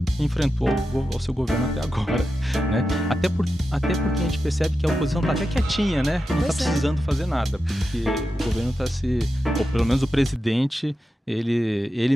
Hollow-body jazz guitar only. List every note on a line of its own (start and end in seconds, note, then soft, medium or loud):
0.66 0.77 G#3 medium
0.66 0.78 D4 medium
0.66 0.78 G4 medium
1.49 1.69 D#3 medium
1.49 1.70 A3 medium
1.49 1.70 D4 medium
2.07 2.18 D#3 medium
2.07 2.19 A3 medium
2.07 2.19 D4 medium
2.54 2.89 D#3 medium
2.54 2.90 A3 medium
2.54 2.90 D4 medium
2.90 3.10 D#3 medium
2.90 3.11 A3 medium
2.90 3.11 D4 medium
3.83 4.28 D#3 medium
3.83 4.28 A3 medium
3.83 4.28 D4 medium
4.88 4.99 D3 medium
4.88 4.99 F#3 medium
4.88 5.00 C4 medium
4.88 5.00 D#4 medium
5.23 5.34 D3 medium
5.23 5.35 F#3 medium
5.23 5.35 C4 medium
5.23 5.35 D#4 medium
6.30 6.40 F3 medium
6.30 6.41 A#3 medium
6.30 6.41 D4 medium
6.65 6.76 F3 medium
6.65 6.76 A#3 medium
6.65 6.76 D4 medium
8.06 8.16 A#3 medium
8.06 8.17 E4 medium
8.06 8.17 A4 medium
9.45 9.56 D#3 medium
9.45 9.56 A3 medium
9.45 9.57 D4 medium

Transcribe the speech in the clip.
enfrentou ao, ao, seu governo até agora, né? Até, por, até porque a gente percebe que a oposição está até quietinha, né? Não está é. precisando fazer nada, porque o governo está se, ou pelo menos o presidente, ele, ele